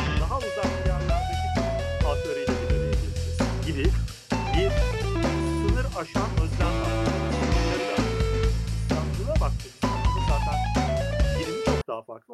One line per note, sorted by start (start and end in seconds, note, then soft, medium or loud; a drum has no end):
0.00 0.15 D2 loud
0.00 0.18 D3 loud
0.06 floor tom medium
0.17 0.39 E1 medium
0.17 kick loud
0.17 open hi-hat medium
0.40 1.09 C#5 medium
0.40 muted fingered electric bass stroke soft
0.40 open hi-hat medium
0.63 0.85 E1 medium
0.63 snare loud
0.63 open hi-hat medium
0.85 1.07 D2 medium
0.85 kick loud
0.85 open hi-hat medium
0.99 snare soft
1.09 1.31 E1 medium
1.09 1.54 F#5 loud
1.09 kick medium
1.09 open hi-hat medium
1.32 1.54 E1 medium
1.32 open hi-hat medium
1.55 1.77 A1 medium
1.55 1.79 E5 medium
1.55 snare loud
1.55 open hi-hat medium
1.78 2.00 E1 medium
1.78 2.01 C#5 medium
1.78 open hi-hat medium
2.01 2.22 E1 medium
2.01 2.91 B4 loud
2.01 kick loud
2.01 open hi-hat medium
2.24 muted fingered electric bass stroke soft
2.24 open hi-hat medium
2.47 2.69 E1 medium
2.47 snare loud
2.47 open hi-hat medium
2.70 2.92 D2 medium
2.70 kick loud
2.70 open hi-hat medium
2.93 3.15 E1 medium
2.93 kick medium
2.93 open hi-hat medium
3.16 3.37 E1 medium
3.16 open hi-hat medium
3.39 3.61 A1 medium
3.39 snare loud
3.39 open hi-hat medium
3.62 3.84 E1 medium
3.62 open hi-hat medium
3.84 4.06 A1 medium
3.84 kick loud
3.84 open hi-hat medium
4.08 muted fingered electric bass stroke soft
4.08 open hi-hat medium
4.30 4.53 A1 medium
4.30 4.44 A5 loud
4.30 snare loud
4.30 open hi-hat medium
4.44 4.56 G5 medium
4.44 snare soft
4.54 4.76 G1 medium
4.54 4.67 E5 medium
4.54 kick loud
4.54 open hi-hat medium
4.68 4.79 D5 medium
4.68 snare soft
4.77 4.98 A1 medium
4.77 kick medium
4.77 open hi-hat medium
4.82 4.91 B4 medium
4.93 5.02 A4 medium
5.00 5.22 A1 medium
5.00 open hi-hat medium
5.04 5.14 G4 medium
5.15 5.25 E4 medium
5.22 5.66 D2 medium
5.22 5.70 E4 loud
5.22 snare loud
5.22 open hi-hat medium
5.46 open hi-hat medium
5.68 5.90 A1 medium
5.68 kick loud
5.68 open hi-hat medium
5.92 muted fingered electric bass stroke soft
5.92 open hi-hat medium
6.14 6.37 A1 medium
6.14 snare loud
6.14 open hi-hat medium
6.37 6.59 G1 medium
6.37 kick loud
6.37 open hi-hat medium
6.51 snare soft
6.61 6.83 A1 medium
6.61 6.85 E4 medium
6.61 6.85 C#5 medium
6.61 kick medium
6.61 open hi-hat medium
6.83 7.05 A1 medium
6.83 7.07 E4 medium
6.83 open hi-hat medium
6.88 7.08 C#5 medium
7.05 7.49 D2 medium
7.05 snare loud
7.05 open hi-hat medium
7.10 7.30 E4 medium
7.10 7.31 C#5 medium
7.30 7.53 D4 medium
7.30 7.54 B4 medium
7.30 snare medium
7.41 snare medium
7.52 7.74 A1 medium
7.52 7.76 D4 medium
7.52 kick loud
7.52 open hi-hat medium
7.52 crash medium
7.56 7.77 B4 medium
7.74 7.98 D4 medium
7.74 open hi-hat medium
7.79 8.00 B4 medium
7.96 8.20 A1 medium
7.96 snare loud
7.96 open hi-hat medium
8.01 8.45 A4 medium
8.20 8.43 G1 medium
8.20 kick loud
8.20 open hi-hat medium
8.33 snare soft
8.43 8.66 A1 medium
8.43 kick medium
8.43 open hi-hat medium
8.67 8.89 A1 medium
8.67 open hi-hat medium
8.89 9.12 D2 medium
8.89 snare loud
8.89 open hi-hat medium
9.13 9.35 A1 medium
9.13 open hi-hat medium
9.36 9.58 A1 medium
9.36 kick loud
9.36 open hi-hat medium
9.59 muted fingered electric bass stroke soft
9.59 open hi-hat medium
9.82 10.04 A1 medium
9.82 9.95 B5 medium
9.82 snare loud
9.82 open hi-hat medium
9.96 10.06 A5 medium
10.05 10.27 G1 medium
10.05 10.17 B5 medium
10.05 kick loud
10.05 open hi-hat medium
10.18 10.29 A#5 medium
10.18 snare soft
10.28 10.50 A1 medium
10.28 10.41 A5 medium
10.28 kick medium
10.28 open hi-hat medium
10.43 10.53 G#5 medium
10.51 10.73 A1 medium
10.51 10.64 F#5 medium
10.51 open hi-hat medium
10.66 10.76 G#5 medium
10.74 10.96 D2 medium
10.74 10.87 F#5 medium
10.74 snare loud
10.74 open hi-hat medium
10.88 10.98 E5 medium
10.96 11.19 A1 medium
10.96 open hi-hat medium
11.00 11.10 C#5 medium
11.13 11.22 D5 medium
11.20 11.42 D2 medium
11.20 kick loud
11.20 open hi-hat medium
11.24 11.34 C#5 medium
11.35 11.45 B4 medium
11.42 11.81 A4 loud
11.42 muted fingered electric bass stroke soft
11.42 open hi-hat medium
11.65 11.81 D2 medium
11.65 snare loud
11.65 open hi-hat medium